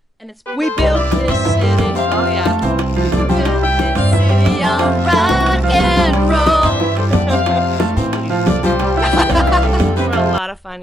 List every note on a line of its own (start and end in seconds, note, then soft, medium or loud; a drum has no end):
0.46 0.53 G4 medium
0.46 0.53 B4 medium
0.62 0.93 A4 medium
0.62 0.93 C5 medium
0.78 1.24 C2 medium
0.78 0.95 G3 medium
0.78 high bongo medium
0.78 high conga soft
0.78 high timbale medium
0.78 long guiro medium
0.95 1.22 E4 medium
0.95 1.27 B4 medium
0.95 1.26 D5 medium
0.95 1.22 E5 medium
0.95 1.22 E6 medium
0.95 high conga soft
1.11 1.50 E3 medium
1.11 high bongo medium
1.11 high conga medium
1.11 high timbale medium
1.11 low timbale medium
1.11 short guiro medium
1.28 1.75 G2 medium
1.28 1.42 C4 medium
1.28 1.42 C5 medium
1.28 1.60 C5 medium
1.28 1.60 E5 loud
1.28 1.42 C6 medium
1.28 high bongo soft
1.28 high conga soft
1.28 low conga medium
1.28 high timbale medium
1.28 short guiro medium
1.45 1.59 E3 medium
1.45 1.59 E4 medium
1.45 1.59 E5 medium
1.45 high bongo medium
1.45 high conga soft
1.45 low conga medium
1.45 long guiro medium
1.61 1.89 G3 medium
1.61 1.89 G4 medium
1.61 1.78 A4 medium
1.61 1.78 C5 medium
1.61 1.90 G5 medium
1.61 high bongo soft
1.61 high conga soft
1.61 high timbale medium
1.78 2.56 F2 medium
1.78 1.87 D3 medium
1.78 1.96 G4 medium
1.78 1.95 D5 medium
1.78 high bongo soft
1.78 low bongo medium
1.78 high conga medium
1.78 high timbale medium
1.78 low timbale medium
1.78 short guiro medium
1.94 2.03 C3 medium
1.94 2.09 C4 medium
1.94 2.09 C5 medium
1.94 2.59 C5 medium
1.94 2.58 F5 loud
1.94 2.09 C6 medium
1.94 high bongo soft
1.94 short guiro medium
2.11 2.38 C3 medium
2.11 2.39 F3 medium
2.11 2.40 F4 medium
2.11 2.40 F5 medium
2.11 high bongo medium
2.11 high conga soft
2.11 high timbale medium
2.11 long guiro medium
2.29 high conga soft
2.45 2.59 A3 medium
2.45 2.59 A4 medium
2.45 2.60 A5 medium
2.45 high bongo medium
2.45 high conga loud
2.45 high timbale medium
2.45 low timbale medium
2.45 short guiro medium
2.61 3.08 C2 medium
2.61 2.79 E3 medium
2.61 2.90 C4 medium
2.61 2.90 C5 medium
2.61 2.90 C6 medium
2.61 high bongo soft
2.61 high conga soft
2.61 short guiro medium
2.78 high bongo medium
2.78 high conga soft
2.78 high timbale medium
2.78 long guiro medium
2.95 3.13 F3 medium
2.95 3.23 F3 medium
2.95 3.23 F4 medium
2.95 3.23 F5 medium
2.95 high bongo soft
2.95 high conga soft
3.12 3.90 C2 medium
3.12 3.29 A4 medium
3.12 3.28 D5 medium
3.12 high bongo soft
3.12 low bongo medium
3.12 high conga medium
3.12 high timbale medium
3.12 low timbale medium
3.12 short guiro medium
3.28 3.37 F3 medium
3.28 3.56 G3 medium
3.28 3.56 G4 medium
3.28 3.61 G4 medium
3.28 3.60 C5 medium
3.28 3.57 G5 medium
3.28 high bongo soft
3.28 high conga medium
3.28 short guiro medium
3.45 3.63 G3 medium
3.45 high bongo medium
3.45 high conga soft
3.45 high timbale medium
3.45 long guiro medium
3.63 3.90 E4 medium
3.63 3.90 E5 medium
3.63 3.94 E5 medium
3.63 3.94 G5 loud
3.63 3.90 E6 medium
3.63 high conga soft
3.79 4.18 E3 medium
3.79 high bongo medium
3.79 high conga loud
3.79 high timbale medium
3.79 low timbale medium
3.79 short guiro medium
3.95 4.42 G2 medium
3.95 4.09 C4 medium
3.95 4.10 C5 medium
3.95 4.12 D5 medium
3.95 4.11 F5 loud
3.95 4.10 C6 medium
3.95 high bongo soft
3.95 high conga soft
3.95 low conga medium
3.95 high timbale medium
3.95 short guiro medium
4.12 4.26 E3 medium
4.12 4.26 E4 medium
4.12 4.44 C5 medium
4.12 4.43 E5 medium
4.12 4.27 E5 medium
4.12 high bongo medium
4.12 high conga soft
4.12 low conga medium
4.12 long guiro medium
4.29 4.57 G3 medium
4.29 4.57 G4 medium
4.29 4.57 G5 medium
4.29 high bongo soft
4.29 high conga soft
4.29 high timbale medium
4.46 5.24 F2 medium
4.46 4.55 D3 medium
4.46 4.64 G4 medium
4.46 4.63 D5 medium
4.46 high bongo soft
4.46 low bongo medium
4.46 high conga medium
4.46 high timbale medium
4.46 low timbale medium
4.46 short guiro medium
4.62 4.71 C3 medium
4.62 4.77 C4 medium
4.62 4.94 A4 medium
4.62 4.94 C5 medium
4.62 4.77 C5 medium
4.62 4.77 C6 medium
4.62 high bongo soft
4.62 high conga medium
4.62 short guiro medium
4.79 5.06 C3 medium
4.79 5.07 F3 medium
4.79 5.07 F4 medium
4.79 5.07 F5 medium
4.79 high bongo medium
4.79 high conga soft
4.79 high timbale loud
4.79 long guiro medium
4.96 5.30 C5 medium
4.96 5.30 E5 medium
4.96 high conga soft
5.13 5.27 A3 medium
5.13 5.27 A4 medium
5.13 5.27 A5 medium
5.13 high bongo medium
5.13 high conga medium
5.13 high timbale medium
5.13 low timbale medium
5.13 short guiro medium
5.29 5.76 C2 medium
5.29 5.47 E3 medium
5.29 5.57 C4 medium
5.29 5.57 C5 medium
5.29 5.57 C6 medium
5.29 high bongo loud
5.29 short guiro medium
5.40 high bongo medium
5.46 high conga soft
5.46 high timbale medium
5.46 long guiro medium
5.52 high bongo medium
5.63 5.80 F3 medium
5.63 5.90 F3 medium
5.63 5.91 F4 medium
5.63 5.91 F5 medium
5.63 high conga soft
5.74 low bongo medium
5.79 6.57 C2 medium
5.79 5.96 F4 medium
5.79 5.96 B4 medium
5.79 high conga medium
5.79 high timbale medium
5.79 low timbale medium
5.79 short guiro medium
5.85 low bongo medium
5.96 6.05 F3 medium
5.96 6.24 G3 medium
5.96 6.30 G4 medium
5.96 6.24 G4 medium
5.96 6.30 C5 medium
5.96 6.24 G5 medium
5.96 low bongo medium
5.96 high conga medium
5.96 short guiro medium
6.08 low bongo medium
6.12 6.31 G3 medium
6.12 high bongo medium
6.12 high timbale medium
6.12 long guiro medium
6.30 6.57 E4 medium
6.30 6.61 B4 medium
6.30 6.61 D5 medium
6.30 6.57 E5 medium
6.30 6.58 E6 medium
6.30 high conga soft
6.46 6.85 E3 medium
6.46 high bongo medium
6.46 high conga loud
6.46 high timbale medium
6.46 low timbale medium
6.46 short guiro medium
6.63 7.09 G2 medium
6.63 6.77 C4 medium
6.63 6.94 C5 medium
6.63 6.77 C5 medium
6.63 6.94 E5 loud
6.63 6.77 C6 medium
6.63 high bongo soft
6.63 high conga soft
6.63 low conga medium
6.63 high timbale medium
6.63 short guiro medium
6.80 6.94 E3 medium
6.80 6.94 E4 medium
6.80 6.94 E5 medium
6.80 high bongo medium
6.80 high conga soft
6.80 long guiro medium
6.96 7.24 G3 medium
6.96 7.24 G4 medium
6.96 7.05 A4 medium
6.96 7.04 C5 medium
6.96 7.25 G5 medium
6.96 high bongo soft
6.96 high conga soft
6.96 high timbale medium
7.13 7.91 F2 medium
7.13 7.22 D3 medium
7.13 7.29 G4 medium
7.13 7.29 D5 medium
7.13 high bongo soft
7.13 low bongo medium
7.13 high conga medium
7.13 high timbale medium
7.13 low timbale medium
7.13 short guiro medium
7.30 7.39 C3 medium
7.30 7.44 C4 medium
7.30 7.44 C5 medium
7.30 7.93 C5 medium
7.30 7.93 F5 loud
7.30 7.44 C6 medium
7.30 high bongo soft
7.30 high conga medium
7.30 short guiro medium
7.46 7.73 C3 medium
7.46 7.74 F3 medium
7.46 7.74 F4 medium
7.46 7.74 F5 medium
7.46 high bongo medium
7.46 high conga soft
7.46 high timbale medium
7.46 long guiro medium
7.63 high conga soft
7.80 7.93 A3 medium
7.80 7.94 A4 medium
7.80 7.94 A5 medium
7.80 high bongo medium
7.80 high conga medium
7.80 high timbale medium
7.80 low timbale medium
7.80 short guiro medium
7.96 8.43 A2 medium
7.96 8.14 E3 medium
7.96 8.24 C4 medium
7.96 8.24 C5 medium
7.96 8.24 C6 medium
7.96 high bongo soft
7.96 high conga soft
7.96 short guiro medium
8.13 high bongo medium
8.13 high conga soft
8.13 high timbale medium
8.13 long guiro medium
8.29 8.47 F3 medium
8.29 8.57 F3 medium
8.29 8.57 F4 medium
8.29 8.57 F5 medium
8.29 high bongo soft
8.29 high conga soft
8.46 9.24 C2 medium
8.46 8.63 A4 medium
8.46 8.63 D5 medium
8.46 high bongo soft
8.46 low bongo medium
8.46 high conga medium
8.46 high timbale medium
8.46 low timbale medium
8.46 short guiro medium
8.63 8.72 F3 medium
8.63 8.90 G3 medium
8.63 8.91 G4 medium
8.63 8.95 G4 medium
8.63 8.95 C5 medium
8.63 8.91 G5 medium
8.63 high bongo soft
8.63 high conga medium
8.63 short guiro medium
8.79 8.97 G3 medium
8.79 high bongo medium
8.79 high conga soft
8.79 high timbale medium
8.79 long guiro medium
8.97 9.24 E4 medium
8.97 9.24 E5 medium
8.97 9.30 E5 medium
8.97 9.30 G5 loud
8.97 9.24 E6 medium
8.97 high conga soft
9.13 9.52 E3 medium
9.13 high bongo medium
9.13 high conga loud
9.13 high timbale medium
9.13 low timbale medium
9.13 short guiro medium
9.29 9.76 C2 medium
9.29 9.44 C4 medium
9.29 9.44 C5 medium
9.29 9.64 D5 medium
9.29 9.64 F5 loud
9.29 9.44 C6 medium
9.29 high bongo soft
9.29 high conga soft
9.29 low conga medium
9.29 high timbale medium
9.29 short guiro medium
9.46 9.60 E3 medium
9.46 9.61 E4 medium
9.46 9.61 E5 medium
9.46 high bongo medium
9.46 high conga soft
9.46 long guiro medium
9.63 9.91 G3 medium
9.63 9.97 F4 medium
9.63 9.91 G4 medium
9.63 9.97 A4 medium
9.63 9.91 G5 medium
9.63 high bongo soft
9.63 high conga soft
9.63 high timbale medium
9.79 10.38 F2 medium
9.79 9.89 D3 medium
9.79 high bongo soft
9.79 low bongo medium
9.79 high conga medium
9.79 high timbale medium
9.79 low timbale medium
9.79 short guiro medium
9.96 10.06 C3 medium
9.96 10.10 C4 medium
9.96 10.04 G4 medium
9.96 10.04 B4 medium
9.96 10.10 C5 medium
9.96 10.11 C6 medium
9.96 high bongo soft
9.96 short guiro medium
10.13 10.38 C3 medium
10.13 10.38 F3 medium
10.13 10.38 F4 medium
10.13 10.38 A4 medium
10.13 10.38 C5 medium
10.13 10.38 F5 medium
10.13 high bongo medium
10.13 high conga soft
10.13 high timbale medium
10.13 long guiro medium
10.30 high conga soft